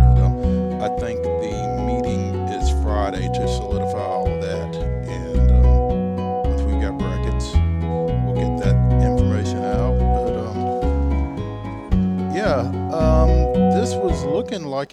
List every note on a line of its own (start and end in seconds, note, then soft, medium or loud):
0.00 0.26 B1 loud
0.00 0.41 B2 medium
0.16 0.59 B3 soft
0.16 0.59 D#4 soft
0.16 0.60 F#4 soft
0.43 0.81 D#2 medium
0.43 0.96 F#3 medium
0.70 0.92 B3 soft
0.70 0.92 D#4 soft
0.70 0.93 F#4 medium
0.97 1.36 E2 medium
0.97 1.51 E3 medium
1.23 1.68 B3 soft
1.23 1.68 E4 soft
1.23 1.69 G#4 medium
1.51 1.90 B1 medium
1.51 2.05 B2 medium
1.77 2.00 B3 soft
1.77 2.00 E4 soft
1.77 2.01 G#4 soft
2.05 2.45 F#2 medium
2.05 2.59 F#3 medium
2.33 2.78 C#4 soft
2.33 2.78 F#4 soft
2.33 2.78 A4 medium
2.60 3.00 C#2 medium
2.60 3.14 C#3 medium
2.87 3.10 C#4 soft
2.87 3.10 F#4 soft
2.87 3.11 A4 soft
3.15 3.55 B1 loud
3.15 3.43 B3 medium
3.43 3.87 F#4 soft
3.43 3.87 B4 soft
3.43 3.88 D#5 medium
3.71 4.09 F#2 medium
3.71 4.24 F#3 medium
3.98 4.20 F#4 soft
3.98 4.20 B4 soft
3.98 4.20 D#5 medium
4.25 4.64 E2 loud
4.25 4.79 E3 medium
4.53 4.97 E4 soft
4.53 4.97 G#4 soft
4.53 4.98 B4 medium
4.80 5.19 B1 medium
4.80 5.34 B2 medium
5.07 5.30 E4 soft
5.07 5.30 G#4 soft
5.07 5.30 B4 medium
5.34 5.73 B1 loud
5.34 5.89 B2 medium
5.63 6.07 D#4 soft
5.63 6.07 F#4 soft
5.63 6.07 B4 medium
5.89 6.28 F#2 medium
5.89 6.43 F#3 medium
6.17 6.39 D#4 soft
6.17 6.39 F#4 soft
6.17 6.39 B4 medium
6.44 6.83 C#2 loud
6.44 6.98 C#3 medium
6.72 7.16 C#4 soft
6.72 7.16 E4 soft
6.72 7.16 G#4 medium
6.99 7.38 B1 medium
6.99 7.52 G#3 medium
7.26 7.48 C#4 soft
7.26 7.49 E4 soft
7.26 7.49 G#4 soft
7.53 7.93 E2 loud
7.53 8.07 E3 medium
7.81 8.25 B3 medium
7.81 8.25 E4 soft
7.81 8.25 G#4 medium
8.08 8.47 B1 medium
8.08 8.61 B2 medium
8.35 8.58 B3 soft
8.35 8.58 E4 soft
8.35 8.58 G#4 medium
8.62 9.02 B1 loud
8.62 9.16 B2 medium
8.90 9.34 B3 medium
8.90 9.34 D#4 soft
8.90 9.34 F#4 medium
9.17 9.56 F#2 medium
9.17 9.70 F#3 medium
9.44 9.88 B3 soft
9.44 9.88 D#4 soft
9.44 9.89 F#4 soft
9.71 10.11 B1 loud
9.71 10.25 F#3 medium
9.99 10.43 B3 medium
9.99 10.43 D#4 soft
9.99 10.44 F#4 medium
10.27 10.66 F#2 medium
10.27 10.80 F#3 medium
10.54 10.76 B3 soft
10.54 10.77 D#4 soft
10.54 10.77 F#4 medium
10.82 11.21 C#2 loud
10.82 11.35 C#3 medium
11.10 11.54 C#4 soft
11.10 11.54 D#4 soft
11.10 11.54 E4 medium
11.37 11.75 G#1 medium
11.37 11.90 G#3 medium
11.64 11.86 C#4 soft
11.64 11.86 D#4 soft
11.64 11.86 E4 medium
11.91 12.30 F#2 loud
11.91 12.44 F#3 medium
12.18 12.62 C#4 soft
12.18 12.62 F#4 soft
12.18 12.62 A4 medium
12.46 12.84 F#2 medium
12.46 12.99 C#3 medium
12.73 12.95 C#4 soft
12.73 12.95 F#4 soft
12.73 12.95 A4 soft
13.00 13.39 B1 loud
13.00 13.27 B3 medium
13.27 13.71 F#4 soft
13.27 13.71 B4 soft
13.27 13.72 D#5 medium
13.54 13.93 F#2 medium
13.54 14.08 F#3 medium
13.82 14.04 F#4 soft
13.82 14.04 B4 soft
13.82 14.04 D#5 soft
14.08 14.34 E2 medium
14.08 14.35 E2 medium
14.08 14.35 B2 medium
14.08 14.35 G#3 medium
14.08 14.35 E4 medium
14.08 14.35 B4 medium
14.08 14.35 E5 medium